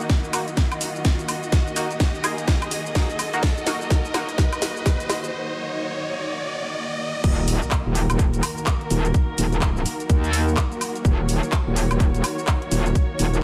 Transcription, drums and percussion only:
0.00 closed hi-hat soft
0.00 shaker soft
0.10 kick loud
0.10 snare soft
0.10 closed hi-hat medium
0.10 shaker soft
0.24 shaker soft
0.33 open hi-hat loud
0.33 high woodblock medium
0.33 shaker medium
0.48 closed hi-hat soft
0.48 shaker soft
0.57 kick loud
0.57 snare medium
0.57 closed hi-hat medium
0.57 shaker soft
0.72 closed hi-hat soft
0.72 high woodblock medium
0.72 shaker soft
0.81 open hi-hat loud
0.81 shaker medium
0.96 shaker soft
1.05 kick loud
1.05 snare medium
1.05 closed hi-hat medium
1.05 shaker soft
1.19 closed hi-hat soft
1.19 shaker soft
1.28 open hi-hat medium
1.28 high woodblock medium
1.28 shaker medium
1.43 closed hi-hat soft
1.43 shaker soft
1.52 kick loud
1.52 snare medium
1.52 closed hi-hat medium
1.52 shaker soft
1.67 shaker soft
1.76 open hi-hat loud
1.76 shaker medium
1.91 closed hi-hat soft
1.91 shaker soft
2.00 kick loud
2.00 snare medium
2.00 closed hi-hat medium
2.00 shaker soft
2.15 shaker soft
2.24 open hi-hat medium
2.24 high woodblock medium
2.24 shaker medium
2.38 closed hi-hat medium
2.38 shaker soft
2.48 kick loud
2.48 snare medium
2.48 closed hi-hat medium
2.48 shaker soft
2.62 closed hi-hat medium
2.62 high woodblock medium
2.62 shaker soft
2.71 open hi-hat loud
2.71 shaker medium
2.86 shaker soft
2.95 kick loud
2.95 snare medium
2.95 closed hi-hat medium
2.95 shaker soft
3.10 closed hi-hat soft
3.10 shaker soft
3.19 open hi-hat medium
3.19 high woodblock medium
3.19 shaker medium
3.33 closed hi-hat soft
3.33 shaker soft
3.43 kick loud
3.43 snare medium
3.43 closed hi-hat medium
3.43 shaker soft
3.58 shaker soft
3.67 snare medium
3.67 open hi-hat loud
3.67 shaker medium
3.81 closed hi-hat soft
3.81 shaker soft
3.90 kick loud
3.90 snare medium
3.90 closed hi-hat medium
3.90 shaker soft
4.05 shaker soft
4.14 snare medium
4.14 open hi-hat medium
4.14 high woodblock medium
4.14 shaker medium
4.29 closed hi-hat medium
4.29 shaker soft
4.38 kick loud
4.38 snare medium
4.38 closed hi-hat medium
4.38 shaker soft
4.53 closed hi-hat medium
4.53 high woodblock medium
4.53 shaker soft
4.62 snare medium
4.62 open hi-hat loud
4.62 shaker medium
4.77 shaker soft
4.86 kick loud
4.86 snare medium
4.86 closed hi-hat medium
4.86 shaker soft
5.00 closed hi-hat soft
5.00 shaker soft
5.10 snare medium
5.10 open hi-hat medium
5.10 high woodblock medium
5.10 shaker medium
5.24 closed hi-hat soft
5.24 shaker soft
7.24 kick loud
7.24 closed hi-hat medium
7.24 crash loud
7.24 shaker soft
7.48 open hi-hat loud
7.48 shaker medium
7.62 closed hi-hat soft
7.62 shaker soft
7.71 kick loud
7.71 clap loud
7.71 closed hi-hat medium
7.71 shaker soft
7.95 open hi-hat loud
7.95 shaker medium
8.10 closed hi-hat medium
8.10 high woodblock medium
8.10 shaker soft
8.19 kick loud
8.19 closed hi-hat medium
8.19 shaker soft
8.34 closed hi-hat medium
8.34 shaker soft
8.43 open hi-hat loud
8.43 high woodblock medium
8.43 shaker medium
8.58 shaker soft
8.66 kick loud
8.66 clap loud
8.66 closed hi-hat medium
8.66 shaker soft
8.81 closed hi-hat soft
8.90 open hi-hat loud
8.90 shaker medium
9.05 closed hi-hat soft
9.05 shaker soft
9.14 kick loud
9.14 closed hi-hat medium
9.14 shaker soft
9.38 open hi-hat loud
9.38 shaker medium
9.53 closed hi-hat soft
9.53 shaker soft
9.61 kick loud
9.61 clap loud
9.61 closed hi-hat medium
9.61 shaker soft
9.77 shaker soft
9.86 open hi-hat loud
9.86 shaker medium
10.00 closed hi-hat medium
10.00 shaker soft
10.10 kick loud
10.10 closed hi-hat medium
10.10 shaker soft
10.24 closed hi-hat medium
10.24 shaker soft
10.33 open hi-hat loud
10.33 shaker medium
10.48 shaker soft
10.57 kick loud
10.57 clap loud
10.57 closed hi-hat medium
10.57 high woodblock medium
10.57 shaker soft
10.72 closed hi-hat soft
10.72 shaker soft
10.81 open hi-hat loud
10.81 high woodblock medium
10.81 shaker medium
10.96 closed hi-hat soft
10.96 shaker soft
11.05 kick loud
11.05 closed hi-hat medium
11.05 shaker soft
11.29 open hi-hat loud
11.29 shaker medium
11.43 closed hi-hat soft
11.43 shaker soft
11.52 kick loud
11.52 clap loud
11.52 closed hi-hat medium
11.52 shaker soft
11.76 open hi-hat loud
11.76 shaker medium
11.91 closed hi-hat medium
11.91 high woodblock medium
11.91 shaker soft
12.00 kick loud
12.00 closed hi-hat medium
12.00 shaker soft
12.14 closed hi-hat soft
12.14 shaker soft
12.24 open hi-hat loud
12.24 high woodblock medium
12.24 shaker medium
12.39 shaker soft
12.47 kick loud
12.47 clap loud
12.47 closed hi-hat medium
12.47 shaker soft
12.62 closed hi-hat soft
12.71 open hi-hat loud
12.71 shaker medium
12.86 closed hi-hat soft
12.86 shaker soft
12.95 kick loud
12.95 closed hi-hat medium
12.95 shaker soft
13.19 open hi-hat loud
13.19 shaker medium
13.34 closed hi-hat soft
13.34 shaker soft

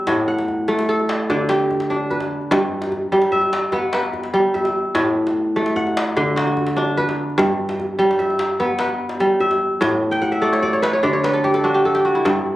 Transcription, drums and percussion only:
0.07 djembe slap medium
0.07 djembe tone medium
0.07 djembe bass medium
0.28 djembe slap soft
0.39 djembe slap soft
0.39 djembe tone soft
0.48 djembe slap soft
0.48 djembe bass medium
0.58 djembe slap soft
0.68 djembe tone medium
0.79 djembe slap soft
0.89 djembe slap soft
0.99 djembe tone medium
1.09 djembe slap medium
1.30 djembe tone medium
1.30 djembe bass medium
1.49 djembe slap medium
1.60 djembe slap soft
1.60 djembe tone soft
1.71 djembe slap soft
1.71 djembe bass medium
1.80 djembe slap medium
1.91 djembe slap soft
1.91 djembe tone medium
2.11 djembe bass medium
2.20 djembe slap soft
2.20 djembe tone medium
2.31 djembe slap soft
2.41 djembe slap soft
2.52 djembe slap medium
2.52 djembe tone medium
2.52 djembe bass medium
2.61 djembe slap soft
2.82 djembe slap medium
2.82 djembe tone medium
2.92 djembe bass medium
3.12 djembe tone medium
3.22 djembe slap medium
3.32 djembe slap soft
3.32 djembe bass medium
3.42 djembe tone medium
3.53 djembe slap medium
3.72 djembe tone medium
3.72 djembe bass medium
3.93 djembe slap medium
4.03 djembe slap soft
4.03 djembe tone medium
4.13 djembe slap soft
4.13 djembe bass medium
4.24 djembe slap medium
4.34 djembe slap soft
4.34 djembe tone medium
4.44 djembe slap soft
4.55 djembe bass medium
4.65 djembe slap soft
4.65 djembe tone medium
4.85 djembe slap soft
4.95 djembe slap medium
4.95 djembe tone medium
4.95 djembe bass medium
5.06 djembe slap soft
5.27 djembe slap medium
5.27 djembe tone medium
5.56 djembe tone medium
5.66 djembe slap medium
5.76 djembe slap soft
5.76 djembe bass medium
5.87 djembe tone medium
5.97 djembe slap medium
6.17 djembe tone medium
6.17 djembe bass medium
6.28 djembe slap soft
6.37 djembe slap medium
6.47 djembe slap soft
6.47 djembe tone medium
6.57 djembe slap soft
6.57 djembe bass medium
6.66 djembe slap medium
6.78 djembe slap soft
6.78 djembe tone medium
6.88 djembe slap soft
6.98 djembe bass medium
7.09 djembe slap medium
7.09 djembe tone soft
7.30 djembe slap soft
7.39 djembe slap medium
7.39 djembe tone medium
7.39 djembe bass medium
7.49 djembe slap soft
7.69 djembe slap medium
7.69 djembe tone medium
7.80 djembe bass medium
8.00 djembe tone medium
8.11 djembe slap medium
8.20 djembe slap soft
8.20 djembe bass medium
8.30 djembe tone medium
8.39 djembe slap medium
8.60 djembe tone medium
8.60 djembe bass medium
8.70 djembe slap soft
8.79 djembe slap medium
8.89 djembe slap soft
8.89 djembe tone soft
9.00 djembe slap soft
9.09 djembe slap medium
9.20 djembe slap soft
9.20 djembe tone medium
9.40 djembe bass medium
9.51 djembe slap soft
9.51 djembe tone soft
9.82 djembe slap medium
9.82 djembe tone medium
9.82 djembe bass medium
10.03 djembe slap soft
10.13 djembe slap soft
10.13 djembe tone medium
10.23 djembe bass medium
10.33 djembe slap soft
10.44 djembe tone medium
10.53 djembe slap medium
10.63 djembe bass medium
10.74 djembe tone medium
10.83 djembe slap medium
11.04 djembe tone medium
11.04 djembe bass medium
11.15 djembe slap soft
11.24 djembe slap medium
11.34 djembe slap soft
11.34 djembe tone soft
11.44 djembe slap soft
11.44 djembe bass medium
11.54 djembe slap soft
11.65 djembe slap soft
11.65 djembe tone medium
11.76 djembe slap soft
11.85 djembe slap soft
11.85 djembe bass medium
11.95 djembe slap soft
11.95 djembe tone soft
12.16 djembe slap soft
12.26 djembe slap medium
12.26 djembe tone medium
12.26 djembe bass medium
12.37 djembe slap soft

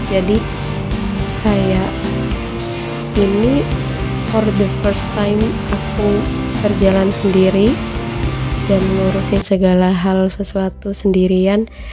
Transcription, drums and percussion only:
0.07 closed hi-hat medium
0.35 kick loud
0.35 closed hi-hat medium
0.64 closed hi-hat medium
0.91 kick medium
0.91 snare loud
0.91 closed hi-hat medium
1.19 kick medium
1.19 closed hi-hat medium
1.47 kick loud
1.47 closed hi-hat medium
1.75 kick medium
1.75 closed hi-hat medium
2.03 snare loud
2.03 closed hi-hat medium
2.31 kick loud
2.31 snare soft
2.31 closed hi-hat medium
2.60 closed hi-hat medium
2.87 closed hi-hat medium
3.15 kick medium
3.15 snare loud
3.15 closed hi-hat medium
3.43 kick medium
3.43 closed hi-hat medium
3.72 kick loud
3.72 closed hi-hat medium
4.00 kick medium
4.00 closed hi-hat medium
4.27 snare loud
4.27 closed hi-hat medium
4.56 closed hi-hat medium
4.84 kick loud
4.84 closed hi-hat medium
5.12 closed hi-hat medium
5.41 kick medium
5.41 snare loud
5.41 closed hi-hat medium
5.69 kick medium
5.69 closed hi-hat medium
5.97 kick loud
5.97 closed hi-hat medium
6.26 kick medium
6.26 closed hi-hat medium
6.54 snare loud
6.54 closed hi-hat medium
6.82 kick medium
6.82 snare soft
6.82 closed hi-hat medium
7.11 closed hi-hat loud
7.39 closed hi-hat medium
7.66 kick medium
7.66 snare loud
7.66 closed hi-hat loud
7.95 kick medium
7.95 closed hi-hat medium
8.23 kick loud
8.23 closed hi-hat loud
8.52 kick medium
8.52 closed hi-hat medium
8.67 snare soft
8.80 snare loud
8.80 closed hi-hat medium
9.08 closed hi-hat medium
9.36 kick loud
9.36 closed hi-hat medium

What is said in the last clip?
Jadi kayak ini for the first time aku berjalan sendiri dan ngurusin segala hal sesuatu sendirian